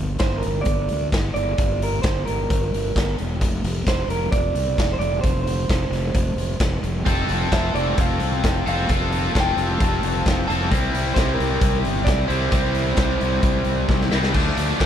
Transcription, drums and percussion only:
0.19 kick, snare, closed hi-hat
0.43 closed hi-hat
0.65 kick, closed hi-hat
0.89 closed hi-hat
1.12 kick, snare, closed hi-hat
1.36 closed hi-hat
1.58 kick, closed hi-hat
1.82 closed hi-hat
2.03 kick, snare, closed hi-hat
2.27 closed hi-hat
2.50 kick, closed hi-hat
2.74 closed hi-hat
2.96 kick, snare, closed hi-hat
3.18 closed hi-hat
3.41 kick, closed hi-hat
3.64 closed hi-hat
3.87 kick, snare, closed hi-hat
4.10 closed hi-hat
4.32 kick, closed hi-hat
4.55 closed hi-hat
4.78 kick, snare, closed hi-hat
5.01 closed hi-hat
5.24 kick, closed hi-hat
5.47 closed hi-hat
5.69 kick, snare, closed hi-hat
5.93 snare, closed hi-hat
6.14 kick, closed hi-hat
6.38 closed hi-hat
6.60 kick, snare, closed hi-hat
6.84 closed hi-hat
7.06 kick, closed hi-hat
7.29 closed hi-hat
7.52 kick, snare, closed hi-hat
7.75 closed hi-hat
7.98 kick, closed hi-hat
8.20 closed hi-hat
8.44 kick, snare, closed hi-hat
8.67 closed hi-hat
8.89 kick, closed hi-hat
9.12 closed hi-hat
9.35 kick, snare, closed hi-hat
9.58 closed hi-hat
9.80 kick, closed hi-hat
10.03 closed hi-hat
10.26 kick, snare, closed hi-hat
10.50 closed hi-hat
10.72 kick, closed hi-hat
10.95 closed hi-hat
11.16 kick, snare, closed hi-hat
11.40 closed hi-hat
11.61 kick, closed hi-hat
11.85 closed hi-hat
12.07 kick, snare, closed hi-hat
12.30 closed hi-hat
12.52 kick, closed hi-hat
12.75 closed hi-hat
12.97 kick, snare, closed hi-hat
13.21 closed hi-hat
13.43 kick, closed hi-hat
13.64 closed hi-hat
13.89 kick, snare
14.01 snare
14.12 snare
14.23 snare
14.34 kick, crash
14.57 closed hi-hat
14.80 kick, snare

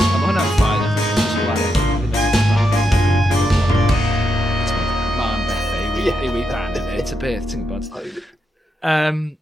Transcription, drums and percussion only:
0.00 snare
0.39 closed hi-hat
0.58 kick, closed hi-hat
0.97 closed hi-hat
1.16 snare, closed hi-hat
1.56 closed hi-hat
1.75 kick, closed hi-hat
2.14 closed hi-hat
2.33 snare, closed hi-hat
2.72 closed hi-hat
2.92 kick, closed hi-hat
3.31 closed hi-hat
3.50 kick, snare
3.69 mid tom
3.89 kick, crash

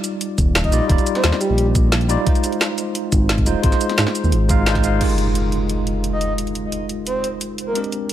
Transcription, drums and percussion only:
0.04 closed hi-hat, shaker
0.21 closed hi-hat
0.38 kick, closed hi-hat, shaker
0.55 snare, closed hi-hat
0.64 kick, closed hi-hat
0.72 closed hi-hat, shaker
0.89 kick, closed hi-hat
0.98 closed hi-hat, shaker
1.06 closed hi-hat, shaker
1.15 snare, closed hi-hat
1.24 snare, closed hi-hat
1.32 snare
1.41 closed hi-hat, shaker
1.58 closed hi-hat
1.75 kick, closed hi-hat, shaker
1.92 snare, closed hi-hat
2.01 closed hi-hat
2.09 closed hi-hat, shaker
2.27 kick, closed hi-hat
2.35 closed hi-hat, shaker
2.44 closed hi-hat, shaker
2.52 closed hi-hat
2.61 snare, closed hi-hat
2.78 closed hi-hat, shaker
2.95 closed hi-hat
3.12 kick, closed hi-hat, shaker
3.29 snare, closed hi-hat
3.38 kick, closed hi-hat
3.46 closed hi-hat, shaker
3.63 kick, closed hi-hat
3.72 snare, closed hi-hat, shaker
3.81 closed hi-hat, shaker
3.89 snare, closed hi-hat
3.98 snare, closed hi-hat
4.07 snare
4.15 closed hi-hat, shaker
4.24 shaker
4.32 closed hi-hat
4.49 kick, closed hi-hat, shaker
4.66 snare, closed hi-hat
4.75 kick, snare, closed hi-hat
4.84 closed hi-hat, shaker
5.01 closed hi-hat, crash
5.09 closed hi-hat
5.18 closed hi-hat
5.35 closed hi-hat
5.52 closed hi-hat
5.69 closed hi-hat
5.87 closed hi-hat
6.04 closed hi-hat
6.21 closed hi-hat
6.38 closed hi-hat
6.47 closed hi-hat
6.55 closed hi-hat
6.72 closed hi-hat
6.89 closed hi-hat
7.07 closed hi-hat
7.24 closed hi-hat
7.41 closed hi-hat
7.58 closed hi-hat
7.75 closed hi-hat
7.84 closed hi-hat
7.92 closed hi-hat
8.09 closed hi-hat

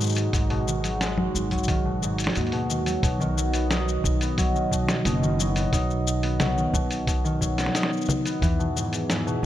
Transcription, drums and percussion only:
0.01 shaker
0.03 shaker
0.06 shaker
0.09 shaker
0.12 shaker
0.15 open hi-hat, shaker
0.17 shaker
0.33 kick, open hi-hat, shaker
0.50 open hi-hat
0.68 shaker
0.84 open hi-hat, shaker
1.01 snare, open hi-hat, shaker
1.18 low conga
1.35 shaker
1.51 kick, open hi-hat, shaker
1.58 shaker
1.63 shaker
1.68 kick, open hi-hat
2.03 shaker
2.18 open hi-hat, shaker
2.24 snare, open hi-hat
2.30 open hi-hat
2.35 open hi-hat, shaker
2.41 open hi-hat
2.47 open hi-hat
2.52 open hi-hat
2.70 shaker
2.86 open hi-hat, shaker
3.03 kick, open hi-hat, shaker
3.21 shaker
3.38 shaker
3.54 open hi-hat, shaker
3.71 snare, open hi-hat, shaker
3.88 shaker
4.04 kick, shaker
4.21 open hi-hat, shaker
4.38 kick, open hi-hat, shaker
4.56 shaker
4.72 kick, shaker
4.88 snare, open hi-hat, shaker
5.05 open hi-hat, shaker
5.23 shaker
5.40 shaker
5.56 open hi-hat, shaker
5.73 kick, open hi-hat, shaker
5.90 shaker
6.07 shaker
6.23 open hi-hat
6.40 snare, open hi-hat, low conga, shaker
6.58 shaker
6.74 kick, shaker
6.91 open hi-hat, shaker
7.07 kick, open hi-hat, shaker
7.25 shaker
7.41 kick, shaker
7.58 snare, open hi-hat, shaker
7.66 snare
7.75 snare, open hi-hat, shaker
7.83 snare
7.93 shaker
7.97 shaker
8.01 shaker
8.05 low conga, shaker
8.10 shaker
8.25 open hi-hat, shaker
8.42 kick, open hi-hat, shaker
8.60 shaker
8.77 shaker
8.93 open hi-hat, shaker
9.10 snare, open hi-hat, shaker
9.27 shaker

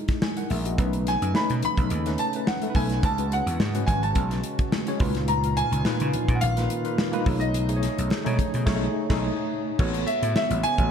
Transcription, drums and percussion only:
0.08 kick, snare, closed hi-hat
0.22 snare, high conga
0.37 closed hi-hat
0.50 open hi-hat, high conga
0.65 closed hi-hat
0.78 kick, closed hi-hat, muted conga
0.93 closed hi-hat
1.07 snare, closed hi-hat, muted conga
1.22 closed hi-hat
1.35 snare, high conga
1.50 closed hi-hat
1.63 closed hi-hat, low conga
1.77 kick, closed hi-hat
1.90 closed hi-hat, muted conga
2.06 snare, closed hi-hat
2.18 closed hi-hat, muted conga
2.33 closed hi-hat
2.47 snare, high conga
2.62 closed hi-hat
2.75 kick, open hi-hat, high conga
2.89 snare, closed hi-hat
3.03 kick, closed hi-hat, muted conga
3.18 closed hi-hat
3.32 closed hi-hat, muted conga
3.47 closed hi-hat
3.60 snare, high conga
3.75 closed hi-hat
3.88 kick, closed hi-hat, low conga
4.03 closed hi-hat
4.15 kick, closed hi-hat, muted conga
4.31 snare, closed hi-hat
4.44 closed hi-hat
4.59 kick, closed hi-hat
4.72 snare, high conga
4.87 closed hi-hat
5.00 kick, open hi-hat, high conga
5.15 snare, closed hi-hat
5.28 closed hi-hat, muted conga
5.44 closed hi-hat
5.57 closed hi-hat, muted conga
5.73 closed hi-hat
5.85 snare, high conga
6.00 closed hi-hat
6.13 closed hi-hat, low conga
6.28 kick, closed hi-hat
6.41 closed hi-hat, muted conga
6.57 snare, closed hi-hat
6.70 closed hi-hat, muted conga
6.85 closed hi-hat
6.98 snare, high conga
7.13 closed hi-hat
7.26 kick, open hi-hat, high conga
7.41 closed hi-hat
7.54 closed hi-hat, muted conga
7.69 closed hi-hat
7.82 snare, closed hi-hat, muted conga
7.98 closed hi-hat
8.10 snare, high conga
8.26 closed hi-hat
8.39 kick, closed hi-hat, low conga
8.54 closed hi-hat
8.67 kick, snare, crash
9.10 kick, snare, crash
9.79 kick, crash, muted conga
9.94 closed hi-hat
10.07 closed hi-hat, muted conga
10.23 closed hi-hat
10.36 snare, high conga
10.51 closed hi-hat
10.64 closed hi-hat
10.78 kick, closed hi-hat

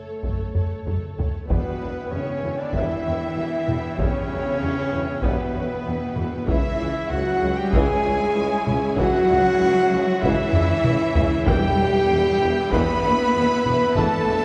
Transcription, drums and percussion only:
0.24 taiko
0.55 taiko low-mid
0.87 taiko low-mid
1.19 taiko low
1.50 taiko
2.74 taiko
3.68 taiko mid
3.99 taiko
5.23 taiko
6.17 taiko mid
6.48 taiko
7.73 taiko
8.67 taiko mid
8.98 taiko
10.23 taiko
10.53 taiko low-mid
10.84 taiko mid
11.15 taiko low
11.46 taiko
12.72 taiko
13.65 taiko mid
13.96 taiko

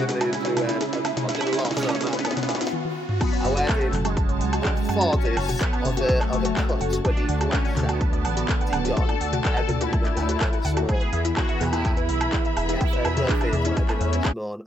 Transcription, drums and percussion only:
0.09 snare, open hi-hat
0.21 snare, closed hi-hat, low woodblock
0.33 snare, closed hi-hat
0.45 snare, closed hi-hat
0.57 snare, open hi-hat, mid tom, low woodblock
0.69 snare, closed hi-hat
0.81 snare, closed hi-hat
0.93 snare, closed hi-hat
1.05 snare, open hi-hat, low woodblock
1.17 snare, closed hi-hat, mid tom
1.29 snare, closed hi-hat
1.35 snare
1.41 snare, closed hi-hat, low woodblock
1.47 snare
1.53 snare, open hi-hat
1.59 snare
1.65 snare, closed hi-hat
1.71 snare
1.77 snare, closed hi-hat, mid tom
1.83 snare
1.89 snare, closed hi-hat, low woodblock
1.95 snare
2.01 snare, open hi-hat
2.07 snare
2.13 snare, closed hi-hat
2.19 snare
2.25 snare, closed hi-hat, low woodblock
2.31 snare
2.37 snare, closed hi-hat, mid tom
2.43 snare
2.49 snare, open hi-hat
2.55 snare
2.61 snare, closed hi-hat
2.67 snare
2.73 high tom
2.85 high tom
3.09 mid tom
3.21 kick, closed hi-hat, crash, low woodblock
3.33 closed hi-hat
3.45 open hi-hat
3.57 closed hi-hat
3.69 kick, clap, closed hi-hat, low woodblock
3.81 closed hi-hat
3.93 clap, open hi-hat, mid tom
4.05 closed hi-hat, low woodblock
4.17 kick, closed hi-hat
4.29 closed hi-hat
4.41 open hi-hat
4.53 closed hi-hat, low woodblock
4.65 kick, clap, closed hi-hat
4.77 closed hi-hat
4.89 open hi-hat, low woodblock
5.01 closed hi-hat
5.13 kick, closed hi-hat
5.25 closed hi-hat
5.37 open hi-hat, low woodblock
5.49 closed hi-hat, mid tom
5.61 kick, clap, closed hi-hat
5.73 closed hi-hat, low woodblock
5.85 open hi-hat, mid tom
5.97 closed hi-hat
6.09 kick, closed hi-hat
6.21 clap, closed hi-hat, low woodblock
6.33 open hi-hat
6.45 closed hi-hat
6.57 kick, clap, closed hi-hat, low woodblock
6.69 closed hi-hat
6.81 open hi-hat
6.93 closed hi-hat
7.05 kick, closed hi-hat, low woodblock
7.17 closed hi-hat
7.29 open hi-hat
7.41 closed hi-hat, low woodblock
7.53 kick, clap, closed hi-hat
7.65 closed hi-hat
7.77 clap, open hi-hat, mid tom
7.89 closed hi-hat, low woodblock
8.01 kick, closed hi-hat
8.13 closed hi-hat
8.25 open hi-hat, low woodblock
8.37 closed hi-hat
8.49 kick, clap, closed hi-hat
8.61 closed hi-hat
8.73 open hi-hat, low woodblock
8.85 closed hi-hat
8.97 kick, closed hi-hat
9.09 closed hi-hat, low woodblock
9.21 open hi-hat
9.33 closed hi-hat, mid tom
9.45 kick, clap, closed hi-hat
9.57 closed hi-hat, low woodblock
9.69 open hi-hat, mid tom
9.81 closed hi-hat
9.93 kick, closed hi-hat, low woodblock
10.05 clap, closed hi-hat
10.17 open hi-hat
10.29 closed hi-hat
10.41 kick, clap, closed hi-hat, low woodblock
10.53 closed hi-hat
10.65 open hi-hat
10.77 closed hi-hat, low woodblock
10.89 kick, closed hi-hat, low woodblock
11.01 closed hi-hat
11.13 open hi-hat
11.25 closed hi-hat
11.37 kick, clap, closed hi-hat, low woodblock
11.49 closed hi-hat
11.61 clap, open hi-hat, mid tom
11.73 closed hi-hat, low woodblock
11.85 kick, closed hi-hat
11.97 closed hi-hat
12.09 open hi-hat
12.21 closed hi-hat, low woodblock
12.33 kick, clap, closed hi-hat
12.45 closed hi-hat
12.57 open hi-hat, low woodblock
12.69 closed hi-hat
12.81 kick, closed hi-hat
12.93 closed hi-hat
13.05 open hi-hat, low woodblock
13.17 closed hi-hat, mid tom
13.29 kick, clap, closed hi-hat
13.41 closed hi-hat, low woodblock
13.53 open hi-hat, mid tom
13.65 closed hi-hat
13.77 kick, closed hi-hat
13.89 clap, closed hi-hat, low woodblock
14.01 open hi-hat
14.13 closed hi-hat
14.25 kick, clap, closed hi-hat, low woodblock

